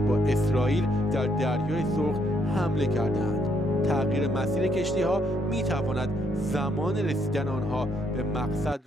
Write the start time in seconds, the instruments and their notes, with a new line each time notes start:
Already playing: synth drone G#1 G#2, analog synth pad G#2 D#3 G#3 G#4, singing bowl B4
1.32 analog synth pad F#3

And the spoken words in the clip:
با اسرائیل در دریای سرخ حمله کردند. تغییر مسیر کشتی ها می تواند زمان رسیدن آنها به مقصد